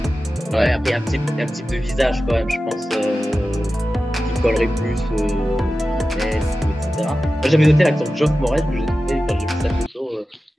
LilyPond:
<<
  \new Staff \with { instrumentName = "Analog synth pad" } { \time 4/4 \key d \dorian \tempo 4 = 146 << { r1 | r1 | <b' b''>1 | <b' a''>1 |
<d'' a''>1 | a''1 | } \\ { r1 | r1 | a'1 | e''1~ |
e''1 | f'1 | } >> }
  \new Staff \with { instrumentName = "Synth keys" } { \time 4/4 \key d \dorian d8 f8 a8 d'8 e'8 d'8 a8 f8 | f8 a8 c'8 f'8 f''8 f'8 c'8 a8 | a,8 e8 a8 b8 c'8 b8 a8 e8 | e8 a8 b8 e'8 e''8 e'8 b8 a8 |
d8 f8 a8 d'8 e'8 d'8 a8 f8 | f8 a8 c'8 f'8 f''8 f'8 c'8 a8 | }
  \new Staff \with { instrumentName = "808-style bass" } { \clef bass \time 4/4 \key d \dorian d,8. f16. d,16. d,8 a,8 d4 r8 | f,,4. f,,8 r2 | a,,4. a,,4 gis,,4 a,16 gis,,16 | e,,4. e,,8. gis,,16 e,,8. e,,16 e,,8 |
d,8. f16. d,16. d,8 a,8 d4 r8 | f,,4. f,,4 f,8. f,,16 f,,8 | }
  \new DrumStaff \with { instrumentName = "Drums" } \drummode { \time 4/4 <hh bd>8 hh16 hh32 hh32 hh32 hh16. bd8 hc8 <hh bd>8 <hh ss>8 hh8 | hh8 hh16 <hh ss>16 r8 bd8 hh8 <hh ss>16 hh16 hc16 hh8 hh16 | <hh bd>8 hh16 hh32 hh32 hh32 hh16. bd8 hc8 <hh bd>8 <hh ss>8 hh8 | hh8 hh16 hh16 r8 bd8 hh8 <hh bd ss>16 <hc hh>16 hc16 <hh bd>16 <hho bd>16 hh16 |
<hh bd>8 hh16 hh32 hh32 hh32 hh16. bd8 hc8 <hh bd>8 <hh ss>8 hh8 | hh8 hh16 <hh ss>16 r8 bd8 hh8 <hh bd ss>16 hh16 hc16 <hh bd>16 bd16 hh16 | }
>>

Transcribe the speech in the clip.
Ouais, après, un type, un type de visage quand même, je pense, euh, qui collerait plus euh, à un elfe ou etc. Moi, j'avais noté l'acteur Geoff Morel que j'ai trouvé quand j'ai vu sa photo, euh,